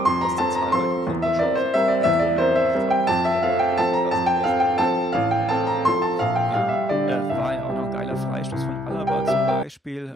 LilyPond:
\new Staff \with { instrumentName = "Upright piano" } { \time 3/4 \key f \major \tempo 4 = 173 << { c'''8 bes''8 a''8 bes''8 c'''4 | r8 e''8 d''8 c''8 e''8 d''8 | e''8 d''8 c''8 e''4 g''8 | a''8 e''8 f''8 g''8 a''8 bes''8 |
a''8 g''8 f''8 g''8 a''4 | f''8 g''8 a''8 bes''8 c'''8 a''8 | f''8 g''8 f''8 e''8 d''8 f''8 | e''2.~ |
e''4. <bes' g''>8 <g' e''>8 <bes' g''>8 | } \\ { f,4 <c' a'>4 <f c' a'>4 | e,4 <c' bes'>4 <g c' bes'>4 | e,4 <c' bes'>4 <g c' bes'>4 | f,4 <c' a'>4 <f c' a'>4 |
f,4 <c' a'>4 <f c' a'>4 | a,,4 <c' a'>4 <f c' a'>4 | bes,,4 <g g'>4 <d g g'>4 | c,4 <g g'>4 <c g g'>4 |
c,4 <g g'>4 <c g>4 | } >> }